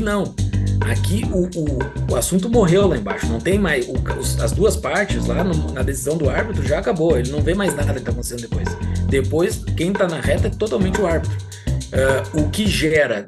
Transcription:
0.10 shaker
0.25 shaker
0.38 G1, shaker
0.53 G1, shaker
0.67 shaker
0.82 cross-stick, shaker
0.95 shaker
1.11 shaker
1.23 D#2, kick, shaker
1.52 shaker
1.66 C2, kick, shaker
1.81 cross-stick, shaker
1.96 C2, shaker
2.09 kick, shaker
2.25 shaker
2.39 shaker
2.53 A#1, shaker
2.68 shaker
2.81 D#2, kick, shaker
2.96 shaker
3.10 cross-stick
3.23 D#2, shaker
3.40 shaker
3.52 kick, shaker
3.68 shaker
3.82 shaker
3.95 C2, kick, shaker
4.10 cross-stick, shaker
4.24 C2, shaker
4.39 shaker
4.52 kick, shaker
4.66 D#2, shaker
4.83 shaker
4.96 shaker
5.10 A#1, shaker
5.25 shaker
5.39 cross-stick, shaker
5.52 D#2, shaker
5.68 shaker
5.80 G1, kick, shaker
6.10 shaker
6.24 F1, kick, shaker
6.38 cross-stick, shaker
6.52 F1, shaker
6.66 kick, shaker
6.83 shaker
6.96 shaker
7.10 D2, shaker
7.25 shaker
7.38 G1, kick, shaker
7.54 shaker
7.68 cross-stick
7.80 G1, shaker
7.97 shaker
8.09 kick, shaker
8.25 shaker
8.38 shaker
8.52 F1, kick, shaker
8.67 cross-stick, shaker
8.81 F1, shaker
8.95 shaker
9.09 kick, shaker
9.23 G1, shaker
9.39 shaker
9.51 kick, shaker
9.67 G1, shaker
9.80 shaker
9.95 cross-stick, shaker
10.09 shaker
10.24 F1, shaker
10.37 F1, kick, mid tom, open hi-hat, shaker
10.52 open hi-hat
10.66 shaker
10.81 D#2, kick, open hi-hat, shaker
10.95 cross-stick, open hi-hat, shaker
11.10 D#2, open hi-hat
11.24 mid tom, shaker
11.39 shaker
11.52 open hi-hat, shaker
11.67 C2, open hi-hat, shaker
11.81 shaker
11.95 F1, kick, shaker
12.09 cross-stick, mid tom, open hi-hat, shaker
12.24 open hi-hat, shaker
12.37 F1, shaker
12.53 shaker
12.66 kick, open hi-hat, shaker
12.81 open hi-hat

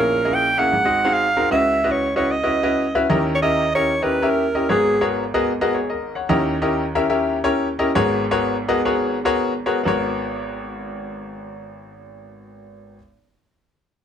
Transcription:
Already playing: A#1 A#2 A#3 C#4 E4 G#4 A#4 C#5
0.25 A#3 C#4 E4 G#4 D#5
0.35 G5
0.57 A#3 C#4 E4 G#4 E5 F#5
0.72 G#1 G#2
0.85 C4 D#4 F#4 G#4 D#5
1.05 C4 D#4 F#4 G#4 F5
1.13 F5
1.37 C4 D#4 F#4 G#4 A#4
1.51 C#2 C#3 C#4 E4 F#4 B4 D#5 E5
1.84 C#4 E4 F#4 B4 D#5
1.91 C#5
2.16 C#4 E4 F#4 B4 C#5 D#5
2.31 D#5
2.43 C#4 E4 F#4 B4 D#5
2.63 C#4 E4 F#4 B4 D#5
2.95 C#4 E4 F#4 B4 E5
3.10 D#2 D#3 C#4 E4 G4 A#4 D#5
3.35 C#5
3.42 C#4 E4 G4 A#4 D#5 E5
3.75 C#4 E4 G4 A#4 C#5 D#5
4.02 C#4 E4 G4 A#4 B4 D#5
4.22 C#4 E4 G4 A#4 E5
4.30 A#4
4.55 C#4 E4 G4 A#4 D#5
4.69 G#1 G#2 B3 F#4 G#4 A#4 C#5
5.01 B3 F#4 G#4 A#4 C#5
5.34 B3 F#4 G#4 A#4 D#5
5.61 B3 F#4 G#4 A#4 D#5
5.75 G#4 C#5
5.90 A#4 D#5
6.15 C#5 F#5
6.29 D#2 D#3 C#4 E4 G4 A#4 D#5
6.62 C#4 E4 G4 A#4 D#5
6.95 C#4 E4 G4 A#4 E5
7.10 C#4 E4 G4 A#4 E5
7.44 C#4 E4 G4 A#4 C#5
7.79 C#4 E4 G4 A#4 D#5
7.95 G#1 G#2 B3 F#4 G#4 A#4 C#5
8.31 B3 F#4 G#4 A#4 C#5
8.68 B3 F#4 G#4 A#4 D#5
8.85 B3 F#4 G#4 A#4 C#5
9.25 B3 F#4 G#4 A#4 C#5
9.66 B3 F#4 G#4 A#4 C#5
9.83 G#1 B3 F#4 A#4 C#5

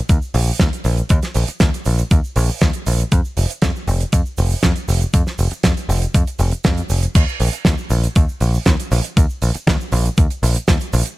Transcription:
0.09 D#2, kick, closed hi-hat, shaker
0.22 shaker
0.34 A#1, open hi-hat, shaker
0.46 shaker
0.60 D#2, kick, snare, closed hi-hat, shaker
0.73 closed hi-hat, shaker
0.84 A#1, open hi-hat, shaker
0.97 closed hi-hat, shaker
1.09 D#2, kick, closed hi-hat, shaker
1.22 snare, closed hi-hat, shaker
1.34 A#1, open hi-hat, shaker
1.48 muted picked electric bass stroke, closed hi-hat, shaker
1.60 D#2, kick, snare, closed hi-hat, shaker
1.74 closed hi-hat, shaker
1.85 A#1, open hi-hat, shaker
1.99 closed hi-hat, shaker
2.11 D#2, kick, closed hi-hat, shaker
2.24 shaker
2.36 A#1, open hi-hat, shaker
2.49 muted picked electric bass stroke, shaker
2.61 D#2, kick, snare, closed hi-hat, shaker
2.73 closed hi-hat, shaker
2.86 A#1, open hi-hat, shaker
3.00 closed hi-hat, shaker
3.12 F2, kick, closed hi-hat, shaker
3.25 shaker
3.37 F1, open hi-hat, shaker
3.50 closed hi-hat, shaker
3.62 F2, kick, snare, closed hi-hat, shaker
3.75 shaker
3.87 F1, open hi-hat, shaker
4.00 closed hi-hat, shaker
4.12 F2, kick, closed hi-hat, shaker
4.26 shaker
4.37 F1, open hi-hat, shaker
4.51 shaker
4.63 F2, kick, snare, closed hi-hat, shaker
4.76 closed hi-hat, shaker
4.88 F1, open hi-hat, shaker
5.01 closed hi-hat, shaker
5.13 F2, kick, closed hi-hat, shaker
5.27 snare, shaker
5.38 F1, open hi-hat, shaker
5.51 muted picked electric bass stroke, closed hi-hat, shaker
5.63 F2, kick, snare, closed hi-hat, shaker
5.77 closed hi-hat, shaker
5.89 F1, open hi-hat, shaker
6.02 closed hi-hat, shaker
6.14 F2, kick, closed hi-hat, shaker
6.27 closed hi-hat, shaker
6.39 F1, open hi-hat, shaker
6.51 muted picked electric bass stroke, closed hi-hat, shaker
6.64 F2, kick, snare, closed hi-hat, shaker
6.77 closed hi-hat, shaker
6.89 F1, open hi-hat, shaker
7.02 closed hi-hat, shaker
7.15 D#2, kick, closed hi-hat, crash, shaker
7.28 shaker
7.40 A#1, open hi-hat, shaker
7.53 closed hi-hat, shaker
7.65 D#2, kick, snare, closed hi-hat, shaker
7.78 shaker
7.90 A#1, open hi-hat, shaker
8.03 closed hi-hat, shaker
8.15 D#2, kick, closed hi-hat, shaker
8.29 shaker
8.40 A#1, open hi-hat, shaker
8.54 shaker
8.66 D#2, kick, snare, closed hi-hat, shaker
8.80 closed hi-hat, shaker
8.92 A#1, open hi-hat, shaker
9.04 closed hi-hat, shaker
9.17 D#2, kick, closed hi-hat, shaker
9.30 shaker
9.42 A#1, open hi-hat, shaker
9.55 muted picked electric bass stroke, closed hi-hat, shaker
9.67 D#2, kick, snare, closed hi-hat, shaker
9.81 shaker
9.92 A#1, open hi-hat, shaker
10.06 closed hi-hat, shaker
10.17 D#2, kick, closed hi-hat, shaker
10.30 closed hi-hat, shaker
10.43 A#1, open hi-hat, shaker
10.55 muted picked electric bass stroke, closed hi-hat, shaker
10.67 D#2, kick, snare, closed hi-hat, shaker
10.80 closed hi-hat, shaker
10.93 A#1, open hi-hat, shaker
11.05 closed hi-hat, shaker

